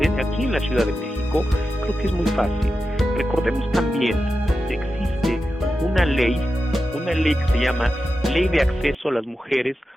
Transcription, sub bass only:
X:1
M:4/4
L:1/16
Q:1/4=80
K:B
V:1 name="Sub bass" clef=bass
G,,,4- G,,, z B,,,2 G,,,6 F,,,2 | G,,,4- G,,, z B,,,2 G,,,6 A,,,2 | B,,,4- B,,, z D,,2 B,,,6 D,,,2 |]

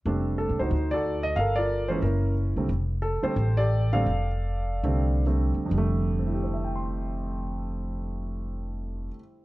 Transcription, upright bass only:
X:1
M:4/4
L:1/8
Q:"Swing" 1/4=164
K:F
V:1 name="Upright bass" clef=bass
F,,,2- (3F,,, C,, _D,, =D,,4 | G,,,4 _G,,,3 C,, | F,,,3 z A,,,4 | F,,,4 C,,3 E,, |
F,,,8- | F,,,8 |]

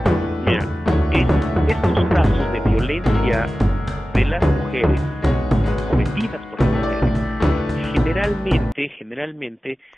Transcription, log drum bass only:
X:1
M:4/4
L:1/16
Q:1/4=110
K:Elyd
V:1 name="Log drum bass" clef=bass
E,,3 E,,3 =D,,2 B,,, C,, z D,, z E,, E,, D,, | F,,,3 F,,,3 G,,,3 z F,,,4 F,,,2 | C,,3 C,,3 B,,,2 G,,,3 A,,, z4 | =A,,,3 A,,,3 C,,3 z A,,,4 A,,,2 |]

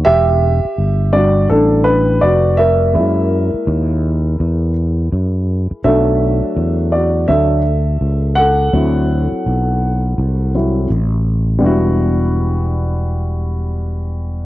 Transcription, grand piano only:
X:1
M:4/4
L:1/8
Q:"Swing 16ths" 1/4=83
K:Em
V:1 name="Grand piano"
[Ge]3 d [DA] [DB] [Fd] [^Ae]- | [^Ae]4- [Ae] z3 | [Ae]3 [Fd] [Ae]3 [Af]- | [Af]6 z2 |
[G,B,DEF]8 |]
V:2 name="Grand piano"
z3 [G,DF]3 z2 | [^G,^A,E]8 | [F,A,D]4 [F,A,D] z3 | [F,CE]4- [F,CE] [F,CE] z2 |
z8 |]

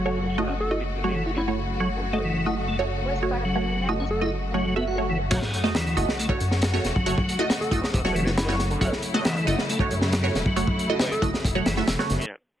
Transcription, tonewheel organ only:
X:1
M:4/4
L:1/16
Q:1/4=137
K:F#dor
V:1 name="Tonewheel organ"
F,3 E C z E z2 F, E, E C z3 | F, z2 A, E,2 E z A, z6 F,- | F,3 E C z E z2 F, F, B, F z E, z | F, z2 A, E,2 E z A, z6 F,- |
F,3 E C z E z2 F, E, E C z3 | F, z2 A, E,2 E z A, z6 F,- | F,3 E C z E z2 F, E, E C z3 |]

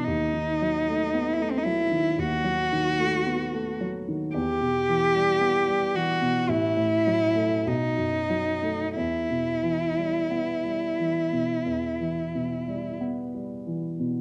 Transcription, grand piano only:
X:1
M:4/4
L:1/16
Q:1/4=54
K:Bphr
V:1 name="Grand piano" clef=bass
^D,, ^D, F, A, B, A, F, D, D,, F, D, A, B, A, F, D, | E,, B,, E, G, B, G, E, B,, A,,, A,, F, A, B,,, F,, F, A, | E,, B,, E, G, B, G, E, B,, E,, E, B,, G, B, G, E, B,, |]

